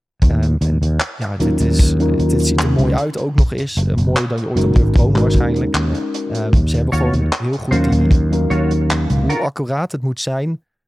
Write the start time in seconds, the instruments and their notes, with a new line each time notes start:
0.22 fretless electric bass D#2, kick, closed hi-hat
0.43 closed hi-hat
0.61 fretless electric bass D#2, closed hi-hat
0.82 fretless electric bass D#2, closed hi-hat
1.00 clap, closed hi-hat
1.21 closed hi-hat
1.39 fretless electric bass D#2, fm electric piano F#3 C#4 D#4 F4 A#4, closed hi-hat
1.60 fretless electric bass D#2, closed hi-hat
1.79 kick, closed hi-hat
1.98 fm electric piano F#3 C#4 D#4 F4 A#4, closed hi-hat
2.19 fretless electric bass D#2, closed hi-hat
2.40 closed hi-hat
2.59 clap, closed hi-hat
2.79 fretless electric bass C#2, closed hi-hat
2.98 closed hi-hat
3.18 closed hi-hat
3.38 kick, closed hi-hat
3.58 closed hi-hat
3.77 fretless electric bass F#1, closed hi-hat
3.97 fretless electric bass F#1, closed hi-hat
4.17 clap, closed hi-hat
4.38 closed hi-hat
4.55 fretless electric bass F#1, fm electric piano G#3 C#4 D#4 F#4 A#4, closed hi-hat
4.76 fretless electric bass G#1, kick, closed hi-hat
4.96 kick, closed hi-hat
5.14 fm electric piano G#3 C#4 D#4 F#4 A#4, clap, closed hi-hat
5.35 fretless electric bass D#2, kick, closed hi-hat
5.56 closed hi-hat
5.74 fretless electric bass D#2, clap, closed hi-hat
5.95 closed hi-hat
6.14 closed hi-hat
6.35 closed hi-hat
6.53 fretless electric bass D#2, kick, closed hi-hat
6.74 closed hi-hat
6.92 fretless electric bass D#2, clean electric guitar F4 F#4 C#5, closed hi-hat
7.13 fretless electric bass D#2, closed hi-hat
7.33 clap, closed hi-hat
7.53 closed hi-hat
7.71 fretless electric bass D#2, fm electric piano F#3 C#4 D#4 A#4 F5, clean electric guitar F4 F#4 C5, closed hi-hat
7.92 fretless electric bass D#2, closed hi-hat
8.11 kick, closed hi-hat
8.30 fm electric piano F#3 C#4 D#4 A#4 F5, closed hi-hat
8.50 fretless electric bass D#2, clean electric guitar F4 F#4 C#5, closed hi-hat
8.71 closed hi-hat
8.90 clap, closed hi-hat
9.10 fretless electric bass C#2, closed hi-hat
9.29 clean electric guitar F4 F#4 A#4, closed hi-hat